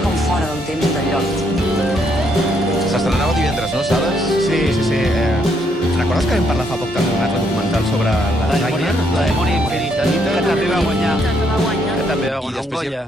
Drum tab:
HH |oooooooo|oooooooo|oooooooo|oooooooo|
SD |--o---o-|--o---o-|--o---o-|--o---o-|
BD |o---oo--|o---oo--|o---oo--|o---oo--|